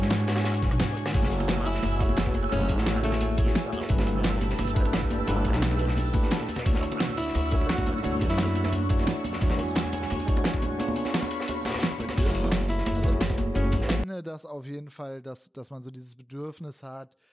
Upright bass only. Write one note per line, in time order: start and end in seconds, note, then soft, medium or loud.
0.02 0.64 G#2 medium
0.62 0.78 B1 medium
0.80 1.13 G#2 medium
1.14 1.82 F#1 loud
1.83 2.51 F#1 medium
2.52 2.78 F#1 loud
2.78 3.54 A1 medium
3.90 4.57 G1 loud
4.59 5.26 G1 medium
5.27 5.54 G1 loud
5.54 6.14 B1 loud
6.14 6.30 A1 medium
6.66 7.33 D2 loud
7.35 8.02 D2 medium
8.04 8.30 D2 loud
8.30 9.06 F#2 medium
9.42 10.09 E2 loud
10.11 10.78 E2 medium
12.18 12.85 F#1 loud
12.87 13.54 F#1 medium
13.55 13.81 F#1 loud
13.81 14.04 A1 medium